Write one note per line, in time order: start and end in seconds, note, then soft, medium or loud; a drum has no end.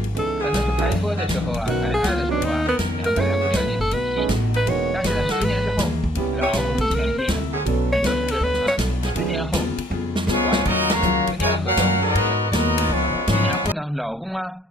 0.00 0.14 G#1 medium
0.00 ride soft
0.15 0.52 C#2 medium
0.15 0.42 C#3 soft
0.15 0.38 E3 soft
0.15 0.38 B3 soft
0.15 0.43 B3 soft
0.15 0.39 C#4 soft
0.15 0.39 D#4 soft
0.15 0.43 E4 medium
0.15 0.39 G#4 medium
0.15 0.43 G#4 soft
0.15 ride medium
0.19 0.44 A4 medium
0.39 0.76 E3 loud
0.39 0.76 B3 loud
0.39 0.76 C#4 medium
0.39 0.75 G#4 loud
0.39 0.92 G#4 loud
0.53 0.90 B1 medium
0.53 0.80 C#3 medium
0.53 0.80 B3 medium
0.53 0.81 E4 medium
0.53 0.81 G#4 medium
0.53 snare medium
0.53 hi-hat pedal medium
0.53 ride medium
0.78 0.87 E3 medium
0.78 0.90 F#3 medium
0.78 0.87 A#3 medium
0.78 0.90 A#3 medium
0.78 0.87 D4 medium
0.78 0.90 D4 medium
0.78 0.90 E4 medium
0.78 0.87 F#4 medium
0.78 0.90 A4 medium
0.78 ride medium
0.91 1.27 F#2 medium
0.91 1.18 F#2 medium
0.91 1.18 E3 medium
0.91 1.18 A#3 medium
0.91 1.19 D4 medium
0.91 ride medium
1.16 1.24 E3 medium
1.16 1.25 A#3 medium
1.16 1.25 D4 medium
1.16 1.25 F#4 loud
1.28 1.41 D2 medium
1.28 1.55 F#2 medium
1.28 1.56 E3 medium
1.28 1.56 A#3 medium
1.28 1.56 D4 medium
1.28 snare medium
1.28 hi-hat pedal medium
1.28 ride medium
1.41 1.53 A#1 medium
1.53 1.65 F#1 medium
1.53 ride medium
1.65 2.02 B1 medium
1.65 1.93 B2 soft
1.65 1.93 D#3 medium
1.65 1.89 F#3 medium
1.65 1.93 A#3 medium
1.65 1.89 B3 medium
1.65 1.89 C#4 medium
1.65 1.94 C#4 soft
1.65 1.89 D#4 medium
1.65 1.90 A#4 medium
1.65 ride medium
1.70 1.91 F#4 medium
1.94 2.10 G#4 loud
2.03 2.40 C#2 medium
2.03 2.30 B2 medium
2.03 2.30 D#3 medium
2.03 2.30 A#3 medium
2.03 2.31 C#4 medium
2.03 snare medium
2.03 hi-hat pedal medium
2.03 ride medium
2.08 2.30 F4 loud
2.29 2.40 F#3 medium
2.29 2.40 B3 medium
2.29 2.41 C#4 medium
2.29 2.46 D4 medium
2.29 2.41 D#4 medium
2.29 2.41 C#5 medium
2.40 2.77 D#2 medium
2.40 2.68 B2 medium
2.40 2.68 D#3 medium
2.40 2.68 A#3 medium
2.40 2.69 C#4 medium
2.40 ride medium
2.45 2.68 D#4 loud
2.65 3.13 D#3 medium
2.65 3.13 B3 medium
2.65 2.75 B3 loud
2.65 3.13 C#4 medium
2.65 3.13 A#4 loud
2.79 3.15 F2 medium
2.79 3.05 B2 medium
2.79 3.06 D#3 medium
2.79 3.06 A#3 medium
2.79 3.06 C#4 medium
2.79 snare medium
2.79 hi-hat pedal medium
2.79 ride medium
3.04 3.21 A#4 loud
3.04 ride medium
3.16 3.53 F#2 medium
3.16 3.43 F#3 soft
3.16 3.39 A3 medium
3.16 3.39 B3 soft
3.16 3.43 B3 soft
3.16 3.39 C#4 medium
3.16 3.39 E4 medium
3.16 3.44 E4 medium
3.16 3.39 G#4 medium
3.16 3.44 A4 medium
3.16 3.58 C#5 loud
3.16 ride medium
3.41 3.50 E3 medium
3.41 3.50 A3 loud
3.41 3.50 B3 loud
3.41 3.50 G#4 loud
3.53 3.66 C#2 medium
3.53 3.80 F#3 medium
3.53 3.80 B3 medium
3.53 3.81 E4 medium
3.53 3.81 A4 medium
3.53 3.80 B4 medium
3.53 snare medium
3.53 hi-hat pedal medium
3.53 ride medium
3.66 3.78 A1 medium
3.79 3.90 F#1 medium
3.79 3.95 A4 medium
3.91 4.28 B1 medium
3.91 4.18 B2 soft
3.91 4.18 A3 medium
3.91 4.18 D#4 medium
3.91 4.18 F#4 medium
3.91 4.30 B4 medium
3.91 ride medium
4.17 4.28 A3 medium
4.17 4.28 B3 medium
4.17 4.28 C#4 medium
4.17 4.28 D#4 medium
4.17 4.28 G#4 medium
4.29 4.65 A1 medium
4.29 4.55 B2 medium
4.29 4.55 A3 medium
4.29 4.55 D#4 medium
4.29 4.56 F#4 medium
4.29 snare medium
4.29 hi-hat pedal medium
4.29 ride medium
4.53 4.62 D#3 medium
4.53 4.62 G#3 medium
4.53 4.62 A#3 medium
4.53 4.62 D#4 medium
4.53 4.71 B4 medium
4.53 ride medium
4.66 5.02 E1 medium
4.66 4.92 E3 medium
4.66 4.89 G#3 medium
4.66 4.93 A#3 soft
4.66 4.89 A#3 medium
4.66 4.89 B3 medium
4.66 4.89 D#4 medium
4.66 4.93 D#4 soft
4.66 4.89 F#4 medium
4.66 4.93 G#4 soft
4.66 5.08 C#5 medium
4.66 ride medium
5.04 5.27 F#1 medium
5.04 5.30 E3 medium
5.04 5.30 A#3 medium
5.04 5.30 D#4 medium
5.04 5.31 G#4 medium
5.04 5.33 B4 medium
5.04 snare medium
5.04 hi-hat pedal medium
5.04 ride medium
5.28 5.37 D#3 medium
5.28 5.37 G#3 medium
5.28 5.37 A#3 medium
5.28 5.37 F#4 loud
5.28 5.46 A4 medium
5.28 muted upright bass stroke soft
5.28 snare medium
5.28 ride medium
5.40 5.77 G#1 medium
5.40 5.67 E3 medium
5.40 5.67 A#3 medium
5.40 5.68 D#4 medium
5.40 5.68 G#4 medium
5.40 ride medium
5.44 5.80 B4 loud
5.77 6.14 D#2 medium
5.77 6.05 E3 medium
5.77 6.05 A#3 medium
5.77 6.05 D#4 medium
5.77 6.05 G#4 medium
5.77 snare medium
5.77 hi-hat pedal medium
5.77 ride medium
6.04 kick medium
6.15 6.52 C#2 medium
6.15 6.42 C#3 medium
6.15 6.39 G3 medium
6.15 6.42 B3 medium
6.15 6.39 B3 medium
6.15 6.39 C#4 medium
6.15 6.43 E4 medium
6.15 6.39 E4 medium
6.15 6.43 G4 medium
6.15 6.40 G4 medium
6.15 ride medium
6.41 6.50 E3 loud
6.41 6.50 B3 loud
6.41 6.50 C#4 loud
6.41 6.49 G4 loud
6.41 6.59 C#5 medium
6.53 6.90 B1 medium
6.53 6.80 C#3 medium
6.53 6.80 B3 medium
6.53 6.80 E4 medium
6.53 6.81 G4 medium
6.53 snare medium
6.53 hi-hat pedal medium
6.53 ride medium
6.58 6.80 B4 medium
6.78 6.96 A4 medium
6.78 kick medium
6.78 ride medium
6.90 7.14 C2 medium
6.90 7.17 C3 medium
6.90 7.17 A#3 medium
6.90 7.18 E4 medium
6.90 7.18 A4 medium
6.90 ride medium
6.95 7.18 A#4 medium
7.16 7.29 C5 medium
7.16 muted upright bass stroke soft
7.27 7.64 D2 medium
7.27 7.55 C3 medium
7.27 7.55 A#3 medium
7.27 7.55 E4 medium
7.27 7.55 A4 medium
7.27 snare medium
7.27 hi-hat pedal medium
7.27 ride medium
7.52 7.61 D3 medium
7.52 7.61 B3 medium
7.52 7.61 C#4 medium
7.52 7.62 G#4 loud
7.65 8.02 B1 medium
7.65 7.88 F#3 medium
7.65 7.92 B3 medium
7.65 7.88 B3 medium
7.65 7.89 C#4 medium
7.65 7.89 D4 medium
7.65 7.92 D4 medium
7.65 7.89 A4 medium
7.65 7.93 A4 medium
7.65 7.93 C#5 medium
7.65 ride medium
7.92 8.08 C#5 loud
8.03 8.39 C#2 medium
8.03 8.29 B3 medium
8.03 8.30 D4 medium
8.03 8.30 A4 medium
8.03 8.32 B4 medium
8.03 8.30 C#5 medium
8.03 snare medium
8.03 hi-hat pedal medium
8.03 ride medium
8.28 8.45 A4 loud
8.28 ride medium
8.40 8.64 D2 medium
8.40 8.67 B3 medium
8.40 8.67 D4 medium
8.40 8.68 A4 medium
8.40 8.67 B4 loud
8.40 8.68 C#5 medium
8.53 snare soft
8.65 8.75 C#5 loud
8.65 muted upright bass stroke soft
8.65 snare soft
8.78 9.14 B1 medium
8.78 9.04 B3 medium
8.78 9.04 D4 medium
8.78 9.05 A4 medium
8.78 9.05 C#5 medium
8.78 snare medium
8.78 hi-hat pedal soft
8.78 ride medium
9.03 9.12 F3 medium
9.03 9.12 B3 medium
9.03 9.12 C#4 medium
9.03 9.12 G#4 medium
9.03 snare soft
9.03 ride medium
9.15 9.52 C#2 medium
9.15 9.42 C#3 soft
9.15 9.38 F3 medium
9.15 9.38 B3 medium
9.15 9.42 B3 medium
9.15 9.38 C#4 medium
9.15 9.38 D#4 soft
9.15 9.42 F4 medium
9.15 9.39 G#4 medium
9.15 9.43 G#4 medium
9.15 ride medium
9.53 9.76 D#2 loud
9.53 9.79 C#3 medium
9.53 9.80 B3 medium
9.53 9.80 F4 medium
9.53 9.80 G#4 medium
9.53 snare medium
9.53 hi-hat pedal medium
9.53 ride medium
9.77 muted upright bass stroke soft
9.77 ride medium
9.90 10.26 F2 medium
9.90 10.17 C#3 medium
9.90 10.18 B3 medium
9.90 10.18 F4 medium
9.90 10.18 G#4 medium
9.90 high tom medium
10.16 snare medium
10.27 10.64 C#2 loud
10.27 10.54 C#3 medium
10.27 10.63 F3 medium
10.27 10.63 G#3 medium
10.27 10.54 B3 medium
10.27 10.64 B3 medium
10.27 10.63 C#4 medium
10.27 10.55 F4 medium
10.27 10.64 F4 medium
10.27 10.55 G#4 medium
10.27 10.64 G#4 medium
10.27 10.64 C#5 medium
10.27 snare medium
10.27 hi-hat pedal medium
10.52 10.62 D#3 loud
10.52 10.61 F#3 medium
10.52 10.62 C#4 medium
10.52 10.61 F4 loud
10.52 snare loud
10.65 11.02 D#2 loud
10.65 10.92 D#3 medium
10.65 10.90 F#3 loud
10.65 10.92 F#3 medium
10.65 10.90 A#3 loud
10.65 10.91 C#4 medium
10.65 10.93 C#4 soft
10.65 10.91 D#4 medium
10.65 10.93 F4 medium
10.65 10.90 F#4 medium
10.65 10.91 A#4 medium
10.65 10.91 D#5 loud
10.65 kick medium
10.65 crash medium
10.90 11.28 C#3 medium
10.90 11.28 F#3 loud
10.90 11.28 A#3 loud
10.90 11.28 F#4 medium
10.90 11.28 C#5 loud
10.90 11.29 F5 medium
10.90 11.28 A#5 loud
10.90 snare loud
10.90 ride medium
11.02 11.26 C#2 loud
11.02 11.29 D#3 medium
11.02 11.29 F#3 medium
11.02 11.30 C#4 medium
11.02 11.30 F4 medium
11.02 hi-hat pedal medium
11.27 muted upright bass stroke soft
11.27 ride medium
11.39 11.76 F2 medium
11.39 11.67 D#3 medium
11.39 11.67 F#3 medium
11.39 11.52 G#3 medium
11.39 11.67 C#4 medium
11.39 11.53 F4 medium
11.39 11.68 F4 medium
11.39 11.53 A#4 medium
11.39 11.53 C#5 medium
11.39 11.53 G#5 loud
11.39 ride medium
11.65 12.00 A#3 medium
11.65 12.00 C#4 medium
11.65 12.01 C#4 medium
11.65 12.00 F#4 medium
11.65 12.01 A#4 medium
11.65 12.01 F5 medium
11.65 12.01 F#5 loud
11.77 12.14 F#2 medium
11.77 12.04 D#3 medium
11.77 12.05 F#3 medium
11.77 12.05 C#4 medium
11.77 12.05 F4 medium
11.77 snare medium
11.77 hi-hat pedal medium
11.77 ride medium
12.02 12.14 F#3 loud
12.02 12.45 F#3 medium
12.02 12.45 B3 loud
12.02 12.14 B3 medium
12.02 12.46 B3 medium
12.02 12.45 D#4 medium
12.02 12.46 F#4 loud
12.02 12.14 G#4 loud
12.02 12.50 A#4 medium
12.02 12.46 A#4 loud
12.02 12.46 D#5 loud
12.15 12.51 G#2 medium
12.15 12.32 F#3 medium
12.15 12.42 G#3 medium
12.15 12.32 A#3 medium
12.15 12.32 B3 medium
12.15 12.42 B3 medium
12.15 12.43 F#4 medium
12.15 12.32 G#4 loud
12.15 12.43 A#4 medium
12.15 ride medium
12.50 12.89 D#2 loud
12.50 12.90 F#3 medium
12.50 12.79 G#3 medium
12.50 12.90 B3 medium
12.50 12.91 B3 medium
12.50 12.80 B3 medium
12.50 12.90 D#4 medium
12.50 12.91 F#4 medium
12.50 12.91 A#4 medium
12.50 12.54 D5 medium
12.50 12.91 D#5 loud
12.50 snare medium
12.50 hi-hat pedal medium
12.50 ride medium
12.55 12.80 F#4 medium
12.55 12.80 A#4 medium
12.78 13.25 D#3 loud
12.78 13.25 B3 loud
12.78 13.26 C#4 loud
12.78 13.25 F4 loud
12.78 ride loud
12.89 13.13 C#2 loud
12.89 13.17 C#3 medium
12.89 13.25 F3 medium
12.89 13.17 F3 medium
12.89 13.26 G#3 medium
12.89 13.28 B3 medium
12.89 13.17 B3 medium
12.89 13.25 C#4 medium
12.89 13.18 D#4 medium
12.89 13.28 F4 medium
12.89 13.28 G#4 medium
12.89 13.28 C#5 medium
13.14 muted upright bass stroke soft
13.26 13.51 G#2 loud
13.26 13.54 C#3 medium
13.26 13.62 F3 medium
13.26 13.55 F3 medium
13.26 13.62 G#3 medium
13.26 13.63 B3 medium
13.26 13.55 B3 medium
13.26 13.62 C#4 medium
13.26 13.55 D#4 medium
13.26 13.63 F4 medium
13.26 13.63 G#4 medium
13.26 13.63 C#5 loud
13.26 snare medium
13.26 hi-hat pedal medium
13.26 ride medium
13.52 muted upright bass stroke soft
13.52 ride medium
13.64 13.72 F#2 loud
13.64 13.72 F#3 soft
13.64 13.72 A#3 medium
13.64 13.72 B3 medium
13.64 13.72 D#4 medium
13.64 13.72 F4 medium
13.64 13.72 G#4 medium
13.64 13.72 G#4 soft
13.64 13.72 D#5 loud
13.64 ride medium